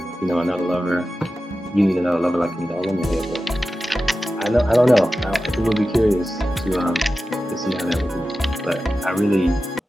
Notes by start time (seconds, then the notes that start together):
Already playing: F3 B3 C#4 F4 G#4 C#5 G#5 C#6
0.13 high bongo, shaker
0.45 shaker
0.56 E3 A3 C#4 E4, high bongo, shaker
0.61 G#4 C#5
0.74 A4, high conga, shaker
0.90 E4, high bongo
1.06 shaker
1.21 shaker
1.36 high bongo, shaker
1.51 low conga
1.66 high bongo, high conga, shaker
1.81 E4, shaker
1.97 A4, shaker
2.12 E4, high bongo
2.28 shaker
2.42 high bongo, high conga, shaker
2.58 shaker
2.89 high bongo, shaker
3.02 F#1 E3 A3 E4 F#4 G#4 C#5 G#5, kick, crash, shaker
3.19 G#4, shaker
3.35 E4
3.48 F#1 A3 E4 F#4 G#4 C#5, low woodblock, shaker
3.66 shaker
3.81 shaker
3.93 E1 A3 E4 F#4, cross-stick, low woodblock
3.98 G#4 C#5
4.12 shaker
4.26 E4, shaker
4.41 G#4, shaker
4.57 C#2 E4
4.73 shaker
4.87 A3 E4 F#4 G#4 C#5, cross-stick, shaker
5.04 shaker
5.17 A3 E4 F#4 G#4 C#5, kick
5.33 low woodblock, shaker
5.47 B1 C#3 B3 D#4 G#4 A4 C#5, kick, shaker
5.64 G#4, shaker
5.79 D#4
5.93 B1 B3 D#4 G#4 A4 C#5, kick, low woodblock, shaker
6.11 shaker
6.26 shaker
6.38 A1 B3 D#4 G#4, low woodblock
6.43 A4 C#5
6.56 kick, shaker
6.71 D#4, shaker
6.87 G#4, shaker
7.02 F#1 D#4, low woodblock
7.18 shaker
7.31 B3 D#4 G#4 A4 C#5, cross-stick, shaker
7.49 shaker
7.62 B3 D#4 G#4 A4 C#5
7.80 shaker
7.92 C#2 B3 C#4 F4 G#4 C#5, kick, shaker
8.09 B4, shaker
8.24 F4
8.38 C#2 B3 C#4 F4 G#4 C#5, low woodblock, shaker
8.56 shaker
8.71 shaker
8.82 B1 B3 C#4 F4, cross-stick, low woodblock
8.87 G#4 C#5
9.02 shaker
9.16 F4, shaker
9.32 B4, shaker
9.47 G#1 F4
9.63 shaker
9.76 B3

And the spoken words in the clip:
You know, another lover. You need another lover like you need a hole in your head. But I know I don't know. I, it would be curious to um to see how that would be. But I really